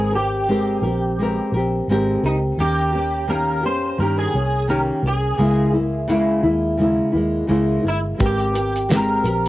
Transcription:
Already playing: G#1 G#3 C4 G#4 A#4
0.12 C4 G4 A#4
0.48 G#3 C4 G4 A#4
0.82 A#1 G4 A#4
0.87 C4
1.19 G#3 C4 G4 A#4
1.52 A#1 A#4
1.56 C4 G4
1.88 G#1 G#3 C4 G4
1.92 A#4
2.23 C#2 C4 D#4 G4 A#4
2.58 D#2 D#3 A#3 C#4 G4
2.93 A#3 C#4 G4
3.28 D#3 A#3 C#4 G4 A#4
3.63 F2 A#3 C#4 G4 C5
3.98 G2 D#3 A#3 C#4 A#4
4.02 G4
4.19 G#4
4.34 C2 A#3 C#4
4.68 D#3 A#3 C#4 G4 A#4
5.03 C2 A#3 C#4
5.08 G#4
5.38 C#2 C#3 G#3 A#3 E4
5.73 A#3 E4
5.77 G#3
6.08 C#3 G#3 A#3 E4
6.43 D#2 G#3 A#3 E4
6.77 C#3 G#3 A#3 E4
7.12 D#2 A#3 E4
7.16 G#3
7.47 C#2 C#3 G#3 A#3 E4
7.82 G1 A#3 E4
7.86 G#3 E4
8.18 G#1 G#3 C4 G4 A#4, kick, closed hi-hat
8.26 G4
8.39 closed hi-hat
8.54 C4 G4 A#4, closed hi-hat
8.76 closed hi-hat
8.89 G#3 C4 G4 A#4, snare, closed hi-hat
8.97 A#4
9.24 A#1 G4 A#4, closed hi-hat
9.28 C4

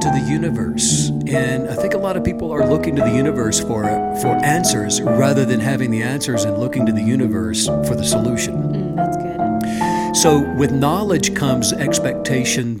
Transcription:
0.02 D2 G5
0.46 A#2
0.89 D3
1.32 A#4 E5
1.77 D5
2.15 A#3
2.57 E2 D#5
2.99 G#3 E5
3.41 E3
3.83 G#3 F#5
4.22 B2 F#5
4.64 G#3 E5
5.05 A2 D5
5.47 D4
5.89 A3
6.33 D4 D5
6.76 A2 E5
7.22 E4
7.65 D2 D5
8.11 F3 E5
8.55 D3
8.96 F3 F5
9.38 A2 F5
9.81 F3 A5
10.23 E2 G5
10.64 A#3
11.06 G3
11.46 A#3 E5
11.86 E3 D5
12.28 A#3

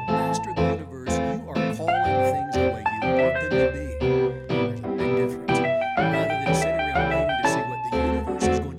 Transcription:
Already playing: A5
0.08 A1 E3 A3 C4 F4 A4
0.56 F2 E3 A3 C4 F4 A4
1.06 E2 E3 A3 C4 F4 A4
1.55 A2 E3 A3 C4 F4 A4
1.88 G5
2.04 G2 C3 F3 C4 D4 G4
2.38 muted upright bass stroke
2.53 F2 C3 F3 C4 D4 G4
2.86 A5
3.02 E2 C3 F3 C4 D4 G4 G5
3.19 E5
3.35 C5
3.51 D2 C3 F3 C4 D4 G4
4.00 C2 C3 G3 B3 E4 G4
4.49 A1 C3 G3 B3 E4 G4
4.83 G3 B3 C4 E4 G4, muted upright bass stroke
4.98 B1 C3 G3 B3 E4 G4
5.33 muted upright bass stroke
5.48 G1 C3 G3 B3 E4 G4 G5
5.65 E5
5.81 G5
5.97 A1 E3 G3 A3 C#4 E4 G4 A4 G5
6.13 E5
6.30 G5
6.46 D2 E3 G3 A3 C#4 E4 G4 A4 G5
6.62 E5
6.79 G5
6.94 C#2 E3 G3 C#4 E4 A4 G5
7.11 E5
7.29 G5, muted upright bass stroke
7.43 B1 E3 G3 C#4 E4 A4 A5
7.92 D2 D3 A3 C4 F#4 A4
8.26 F#3 A3 C4 D4 F#4, muted upright bass stroke
8.41 E2 D3 A3 C4 F#4 A4

